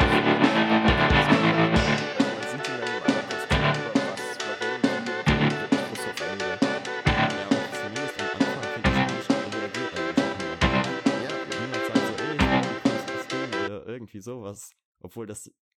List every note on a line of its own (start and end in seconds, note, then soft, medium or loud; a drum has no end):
0.00 0.43 D2 loud
0.00 0.43 A2 loud
0.00 0.45 D3 loud
0.00 0.15 F#4 loud
0.00 0.15 A4 medium
0.00 0.15 D5 loud
0.00 kick loud
0.00 crash medium
0.22 0.37 F#4 medium
0.22 0.37 A4 medium
0.22 0.37 B4 medium
0.44 0.87 A2 medium
0.44 0.88 E3 loud
0.44 0.88 A3 loud
0.44 0.59 E4 medium
0.44 0.59 A4 medium
0.44 0.58 E5 medium
0.44 snare loud
0.44 crash medium
0.64 0.80 E4 medium
0.64 0.80 A4 medium
0.64 0.79 G5 medium
0.85 1.09 D2 medium
0.85 1.10 A2 loud
0.85 1.10 D3 loud
0.85 1.01 F#4 medium
0.85 1.02 A4 medium
0.85 1.01 D5 medium
0.85 kick loud
0.85 crash medium
1.08 1.31 G2 medium
1.08 1.32 D3 medium
1.08 1.23 F#4 loud
1.08 1.23 A4 loud
1.08 1.24 D5 loud
1.08 kick loud
1.12 1.33 G3 medium
1.29 1.75 A2 medium
1.29 1.45 E4 loud
1.29 1.45 A4 loud
1.29 1.45 E5 loud
1.29 snare loud
1.29 crash medium
1.33 1.76 E3 medium
1.33 1.77 A3 loud
1.53 1.68 E4 medium
1.53 1.68 A4 medium
1.53 1.68 E5 medium
1.74 1.94 D2 medium
1.74 1.94 A2 loud
1.74 1.95 D3 medium
1.74 1.89 F#4 loud
1.74 1.89 A4 medium
1.74 1.89 D5 loud
1.74 kick loud
1.74 crash loud
1.98 2.12 F#4 medium
1.98 2.12 A4 medium
1.98 2.13 D5 medium
1.98 ride medium
2.18 2.33 F#4 medium
2.18 2.34 A4 medium
2.18 2.34 B4 medium
2.18 snare loud
2.18 ride medium
2.40 2.56 F#4 medium
2.40 2.55 A4 medium
2.40 2.55 D5 medium
2.40 ride medium
2.58 2.76 F#4 medium
2.58 2.75 A4 medium
2.58 2.76 E5 medium
2.64 ride medium
2.82 2.98 F#4 loud
2.82 2.98 A4 medium
2.82 2.98 B4 loud
2.87 ride medium
3.04 3.21 F#4 loud
3.04 3.21 A4 loud
3.04 3.21 D5 loud
3.04 snare loud
3.09 ride medium
3.29 3.44 F#4 medium
3.29 3.44 A4 medium
3.29 3.44 E5 medium
3.29 ride medium
3.50 3.70 D2 medium
3.50 3.70 A2 loud
3.50 3.71 D3 loud
3.50 3.66 F#4 loud
3.50 3.65 A4 medium
3.50 3.66 D5 loud
3.50 kick loud
3.50 ride medium
3.71 3.87 F#4 medium
3.71 3.88 A4 medium
3.71 3.88 D5 medium
3.71 ride medium
3.95 4.11 F#4 medium
3.95 4.10 A4 medium
3.95 4.10 C5 medium
3.95 snare loud
3.95 ride medium
4.17 4.33 F#4 medium
4.17 4.33 A4 medium
4.17 4.33 B4 medium
4.17 ride medium
4.39 4.54 F#4 medium
4.39 4.54 A4 medium
4.39 4.55 E5 medium
4.39 ride medium
4.61 4.76 F#4 loud
4.61 4.76 A4 medium
4.61 4.76 B4 loud
4.61 ride medium
4.83 4.99 F#4 loud
4.83 4.98 A4 medium
4.83 4.99 C5 loud
4.83 snare loud
4.83 ride medium
5.06 5.21 F#4 medium
5.06 5.22 A4 medium
5.06 5.22 C5 loud
5.06 ride medium
5.27 5.46 D2 medium
5.27 5.47 A2 medium
5.27 5.47 D3 medium
5.27 5.44 F#4 medium
5.27 5.43 A4 medium
5.27 5.44 D5 loud
5.27 kick medium
5.27 ride medium
5.50 5.65 F#4 medium
5.50 5.66 A4 medium
5.50 5.66 E5 loud
5.50 ride medium
5.71 5.87 F#4 medium
5.71 5.87 A4 medium
5.71 5.87 D5 medium
5.71 snare loud
5.71 ride medium
5.95 6.11 F#4 medium
5.95 6.11 A4 medium
5.95 6.11 B4 medium
5.95 ride medium
6.17 6.34 F#4 medium
6.17 ride medium
6.22 6.34 A4 medium
6.22 6.34 D5 medium
6.40 6.55 F#4 loud
6.40 6.54 A4 medium
6.40 6.54 D5 loud
6.40 ride medium
6.62 6.78 F#4 loud
6.62 6.78 A4 medium
6.62 6.78 D5 loud
6.62 snare loud
6.62 ride medium
6.85 7.00 F#4 medium
6.85 7.00 A4 medium
6.85 7.00 B4 medium
6.85 ride medium
7.05 7.25 D2 medium
7.05 7.25 A2 medium
7.05 7.26 D3 medium
7.05 7.20 F#4 loud
7.05 7.21 A4 medium
7.05 7.20 D5 loud
7.05 kick loud
7.05 ride medium
7.27 7.42 F#4 medium
7.27 7.43 A4 medium
7.27 7.43 D5 medium
7.27 ride medium
7.51 7.66 F#4 medium
7.51 7.66 A4 medium
7.51 7.66 B4 medium
7.51 snare loud
7.51 ride loud
7.72 7.87 F#4 medium
7.72 7.88 A4 medium
7.72 7.87 D5 medium
7.72 ride medium
7.95 8.10 F#4 medium
7.95 8.10 A4 medium
7.95 8.10 D5 medium
7.95 ride medium
8.19 8.33 F#4 loud
8.19 8.33 A4 medium
8.19 8.33 E5 loud
8.19 ride medium
8.40 8.55 F#4 loud
8.40 8.54 A4 medium
8.40 8.54 B4 loud
8.40 snare loud
8.40 ride medium
8.62 8.76 F#4 medium
8.62 8.77 A4 medium
8.62 8.77 D5 medium
8.62 ride medium
8.85 9.03 C3 medium
8.85 9.03 G3 loud
8.85 9.04 C4 loud
8.85 8.99 E4 loud
8.85 8.99 G4 medium
8.85 9.00 C5 loud
8.85 kick loud
8.85 ride medium
9.06 9.21 E4 medium
9.06 9.21 G4 medium
9.06 9.21 C5 medium
9.06 ride medium
9.29 9.43 E4 medium
9.29 9.44 G4 medium
9.29 9.44 C5 medium
9.29 snare loud
9.29 ride medium
9.52 9.66 E4 medium
9.52 9.66 G4 medium
9.52 9.66 C5 medium
9.52 ride medium
9.74 9.88 E4 medium
9.74 9.89 G4 medium
9.74 9.88 B4 medium
9.74 ride medium
9.96 10.11 E4 loud
9.96 10.10 G4 medium
9.96 10.11 C5 loud
9.96 ride medium
10.17 10.32 E4 loud
10.17 10.32 G4 loud
10.17 10.32 B4 loud
10.17 snare loud
10.17 ride medium
10.39 10.54 E4 medium
10.39 10.54 G4 medium
10.39 10.54 C5 medium
10.39 ride medium
10.61 10.80 C3 medium
10.61 10.81 G3 loud
10.61 10.81 C4 loud
10.61 10.77 E4 medium
10.61 10.76 G4 medium
10.61 10.77 C5 loud
10.61 kick loud
10.61 ride medium
10.84 10.99 E4 medium
10.84 11.00 G4 medium
10.84 11.00 B4 medium
10.84 ride medium
11.05 11.20 E4 medium
11.05 11.21 G4 medium
11.05 11.20 B4 medium
11.05 snare loud
11.05 ride loud
11.29 11.43 E4 medium
11.29 11.43 G4 medium
11.29 11.43 C5 medium
11.29 ride medium
11.50 11.65 E4 medium
11.50 11.65 G4 medium
11.50 11.65 C5 medium
11.50 ride medium
11.72 11.88 E4 loud
11.72 11.87 G4 medium
11.72 11.88 C5 loud
11.72 ride medium
11.94 12.09 E4 loud
11.94 12.10 G4 loud
11.94 12.10 B4 loud
11.94 snare loud
11.94 ride medium
12.18 12.33 E4 medium
12.18 12.32 G4 medium
12.18 12.33 A4 medium
12.18 ride medium
12.40 12.58 C3 medium
12.40 12.59 G3 medium
12.40 12.59 C4 loud
12.40 12.55 E4 loud
12.40 12.55 G4 medium
12.40 12.56 D5 loud
12.40 kick loud
12.40 ride medium
12.63 12.79 E4 medium
12.63 12.78 G4 medium
12.63 12.78 C5 medium
12.63 ride medium
12.85 13.00 E4 medium
12.85 13.00 G4 medium
12.85 13.01 C5 medium
12.85 snare loud
12.85 ride medium
13.07 13.21 E4 medium
13.07 13.22 G4 medium
13.07 13.22 C5 medium
13.07 ride medium
13.30 13.44 E4 medium
13.30 13.45 G4 medium
13.30 13.45 C5 loud
13.30 ride medium
13.52 13.66 E4 loud
13.52 13.67 G4 loud
13.52 13.66 B4 loud
13.52 ride medium